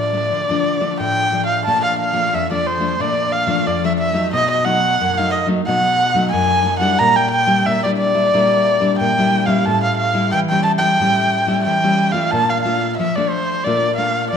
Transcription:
Already playing: A2 F3 A3 D4
0.00 D5
0.13 F3 A3 D4
0.32 D3
0.50 F3 A3 D4
0.80 F3 A3 D4
1.00 A2 G5
1.32 F3 A3 D4
1.46 F5
1.66 A#2 F3 A3 D4 A5
1.85 F5
1.99 F5
2.13 F3 A3 D4
2.33 F2 E5
2.50 F3 A3 D4 D5
2.67 C5
2.80 F3 A3 D4
2.99 A#2 F3 A3 D4 D5
3.32 F5
3.47 F3 A3 D4
3.67 F2 D5
3.84 F3 A3 D4 E5
3.99 E5
4.13 F#3 A3 D#4
4.33 B2 D#5
4.51 D#5
4.64 F#3 A3 D#4 F#5
5.00 F#2
5.18 F#3 A3 D#4 F5
5.31 D#5
5.47 F#3 A3 D#4
5.66 B2 F#3 A3 D#4 F#5
6.14 F#3 A3 D#4
6.31 F#2 G#5
6.65 F#3 A3 D#4
6.80 G3 D4 E4 F#5
6.98 A#2 A#5
7.16 G5
7.31 G5
7.47 G3 D4 E4
7.65 A#2 E5
7.83 G3 D4 E4 D5
7.97 D5
8.14 G3 D4 E4
8.33 A#2 G3 D4 E4
8.81 G3 D4 E4
8.99 A#2 G5
9.18 G3 D4 E4
9.46 G3 C#4 E4 F5
9.65 A2 A5
9.83 F5
9.97 F5
10.14 G3 C#4 E4
10.32 E3 G5
10.50 G3 C#4 E4 G5
10.63 A5
10.78 G3 C#4 E4 G5
11.00 A2 G3 C#4 E4
11.47 G3 C#4 E4
11.64 E3 G5
11.84 G3 C#4 E4
12.12 A3 D4 F4 F5
12.31 A#2 A5
12.49 F5
12.62 A3 D4 F4 F5
12.97 F3 E5
13.15 A3 D4 F4 D5
13.29 C5
13.64 A#2 A3 D4 F4 D5
13.96 A3 D4 F4 F5
14.31 F3 D5

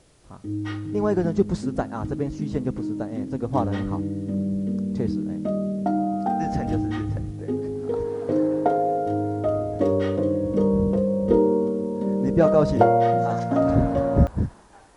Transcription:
0.44 G#2
0.85 D#3
1.24 G#3
1.63 C4
2.01 D#3
2.38 G#3
2.77 D#4
3.16 C4
3.54 G2
3.91 D#3
4.28 G3
4.67 A#3
5.05 D#3
5.45 G3 D#5
5.86 D#4 F5
6.26 A#3 G5
6.67 G#2
7.09 D#3
7.48 C4 G#4
7.89 A#4
8.29 D#3 D#4 G#4 C5
8.66 G#4 C5 F5
9.06 G#2
9.44 D#5
9.80 G2 G4 A#4 C#5
10.17 D#3 C5
10.54 G3 A#4
10.93 C5
11.28 A#3 D#4 G4 A#4
12.01 G3
12.43 D#5
12.77 A#2 A#4 C#5
12.81 F5
13.13 F3
13.51 C#4
13.56 D#5
13.95 C#5

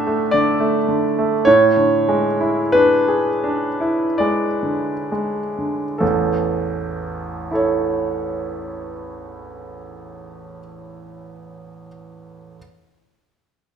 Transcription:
Already playing: A2 D3 A3 D4 A4 E5 F#5
0.07 A3
0.31 D3 D5
0.60 A3
0.89 D3
1.19 A3
1.45 A2 C#5
1.77 D3
2.08 G#3
2.40 E4
2.72 D4 B4
3.08 G#4
3.44 D4
3.81 E4
4.18 G#3 D5
4.63 D3
5.12 G#3
5.59 D3
5.98 A1 E2 A4
7.51 E4 A4
7.55 C#5

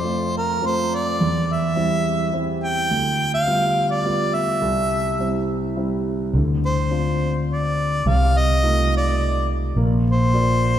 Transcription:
Already playing: F2 C5
0.04 A3 C4 F4
0.38 A#4
0.61 A3 C4 F4
0.66 C5
0.95 D5
1.20 E2
1.53 E5
1.76 G3 C4 E4
2.33 G3 C4 E4
2.64 G5
2.91 D2
3.34 F5
3.47 G3 B3 F4
3.91 D5
4.05 G3 B3 F4
4.35 E5
4.61 C2
5.19 G3 C4 E4
5.76 G3 C4 E4
6.33 D2 D3
6.65 C5
6.91 C4 D4 F4
7.53 D5
8.06 C2 C3 F5
8.38 D#5
8.63 A3 D#4 F4
8.97 D5
9.76 A#1 A#3
10.10 C5
10.33 F4 A#4 D5

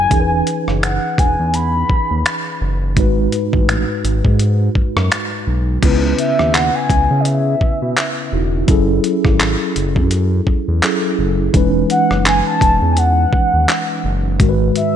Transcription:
Already playing: G#5
0.09 E1 E3 C#4 D#4 G#4, kick, closed hi-hat
0.14 A#4
0.20 B4
0.47 closed hi-hat
0.68 F#1, cross-stick
0.83 F#5, finger snap, closed hi-hat
1.18 E1 G#5, kick, closed hi-hat
1.40 E2
1.54 B5, closed hi-hat
1.90 D#2, kick
2.11 D#2
2.26 finger snap, closed hi-hat
2.61 F#1
2.96 G#1 G#2 G#3 D#4 F#4, kick, closed hi-hat
3.00 B4
3.32 closed hi-hat
3.53 A1, kick
3.69 finger snap, closed hi-hat
4.04 G#1, closed hi-hat
4.25 G#2, kick
4.39 closed hi-hat
4.75 F#2, kick
4.96 F#2, cross-stick
5.12 finger snap, closed hi-hat
5.47 B1
5.81 C#2 C#3 B3 C#4 E4, kick, closed hi-hat, crash
5.85 B4
6.18 E5, closed hi-hat
6.39 D#2, cross-stick
6.54 F#5, clap, closed hi-hat
6.75 G#5
6.90 C#2, kick, closed hi-hat
7.11 C#3
7.20 D#5
7.25 E5, closed hi-hat
7.61 B2, kick
7.82 B2
7.97 clap, closed hi-hat
8.32 E1 C#3 C#4 D#4 E4 F#4
8.67 F#1 F#3 C#4 E4 G#4, kick, closed hi-hat
8.71 A4
9.04 closed hi-hat
9.25 G#1, kick, cross-stick
9.40 clap, closed hi-hat
9.76 F#1, closed hi-hat
9.96 F#2, kick
10.11 closed hi-hat
10.47 E2, kick
10.68 E2
10.82 F#3 C#4 E4 G#4 A4, clap, closed hi-hat
11.19 F#1
11.53 E1 E3 G#3 C#4 D#4, kick, closed hi-hat
11.57 B4
11.90 F#5, closed hi-hat
12.11 F#1, cross-stick
12.26 G#5, clap, closed hi-hat
12.47 A5
12.61 E1, kick, closed hi-hat
12.82 E2
12.92 G#5
12.97 F#5, closed hi-hat
13.33 D#2, kick
13.54 D#2
13.69 clap, closed hi-hat
14.04 F#1
14.39 G#1 G#2 D#3 G#3 F#4, kick, closed hi-hat
14.43 A#4
14.49 B4
14.76 E5, closed hi-hat

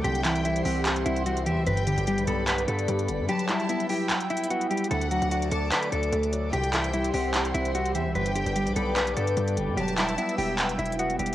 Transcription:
0.04 C2 C3 G4 C5 E5 G5 C6, closed hi-hat
0.15 closed hi-hat
0.25 E3 E4, clap, closed hi-hat
0.36 closed hi-hat
0.45 G3 E4, closed hi-hat
0.56 closed hi-hat
0.65 C2 C4 G4 F#5, open hi-hat
0.85 clap, closed hi-hat
0.96 closed hi-hat
1.06 C2 C4 E4, closed hi-hat
1.16 closed hi-hat
1.26 G3 F#4, closed hi-hat
1.37 closed hi-hat
1.46 E2 E3 G4 E5, closed hi-hat
1.57 C2
1.67 G1 G2 G4 B4 D5 G5 B5, closed hi-hat
1.77 closed hi-hat
1.87 D3 G4, closed hi-hat
1.98 G1, closed hi-hat
2.07 G3 G4, closed hi-hat
2.18 B1, closed hi-hat
2.27 B1 B3 A4 B5, closed hi-hat
2.47 B4, clap, closed hi-hat
2.58 closed hi-hat
2.68 G2 B3 A4, closed hi-hat
2.79 closed hi-hat
2.88 G2 G3, closed hi-hat
2.99 closed hi-hat
3.08 F#1 D3, closed hi-hat
3.19 G2
3.29 F#3 G4 E5 G5 A5, closed hi-hat
3.39 closed hi-hat
3.49 G3 E4, clap, closed hi-hat
3.60 closed hi-hat
3.69 B3 E4, closed hi-hat
3.80 closed hi-hat
3.89 E4 G4 G5, open hi-hat
4.10 clap, closed hi-hat
4.21 closed hi-hat
4.30 E4, closed hi-hat
4.37 closed hi-hat
4.44 closed hi-hat
4.50 B3 F#4, closed hi-hat
4.61 closed hi-hat
4.71 G3 G4, closed hi-hat
4.77 closed hi-hat
4.84 closed hi-hat
4.91 D2 D3 A4 D5 F#5 D6, closed hi-hat
5.01 closed hi-hat
5.11 F#3 F#4, closed hi-hat
5.22 D2, closed hi-hat
5.31 A3 F#4, closed hi-hat
5.42 closed hi-hat
5.52 D2 D4 A4 A5, closed hi-hat
5.72 B4, clap, closed hi-hat
5.83 closed hi-hat
5.92 D2 D4 A4, closed hi-hat
6.03 closed hi-hat
6.12 D2 A3, closed hi-hat
6.23 closed hi-hat
6.33 F#3, closed hi-hat
6.53 C2 C3 G4 C5 E5 G5 C6, closed hi-hat
6.64 closed hi-hat
6.73 E3 E4, clap, closed hi-hat
6.84 closed hi-hat
6.93 G3 E4, closed hi-hat
7.04 closed hi-hat
7.14 C2 C4 G4 F#5, open hi-hat
7.34 clap, closed hi-hat
7.45 closed hi-hat
7.54 C2 C4 E4, closed hi-hat
7.65 closed hi-hat
7.75 G3 F#4, closed hi-hat
7.85 closed hi-hat
7.95 E2 E3 G4 E5, closed hi-hat
8.06 C2
8.15 G1 G2 B4 D5 G5 D6, closed hi-hat
8.26 closed hi-hat
8.35 D3 G4, closed hi-hat
8.46 G1, closed hi-hat
8.56 G3 G4, closed hi-hat
8.67 B1, closed hi-hat
8.76 B1 B3 A4 B5, closed hi-hat
8.96 B4, clap, closed hi-hat
9.07 closed hi-hat
9.17 G2 B3 A4, closed hi-hat
9.27 closed hi-hat
9.37 G2 G3, closed hi-hat
9.48 closed hi-hat
9.57 F#1 D3, closed hi-hat
9.68 G2
9.77 E1 F#3 G4 E5 A5 E6, closed hi-hat
9.88 closed hi-hat
9.98 G3 E4, clap, closed hi-hat
10.09 closed hi-hat
10.18 B3 E4, closed hi-hat
10.29 closed hi-hat
10.38 E1 E4 G4 G5, open hi-hat
10.58 clap, closed hi-hat
10.69 closed hi-hat
10.79 E1 E4, closed hi-hat
10.86 closed hi-hat
10.92 closed hi-hat
10.99 B3 F#4, closed hi-hat
11.10 closed hi-hat
11.19 E1 G3 G4, closed hi-hat
11.26 closed hi-hat

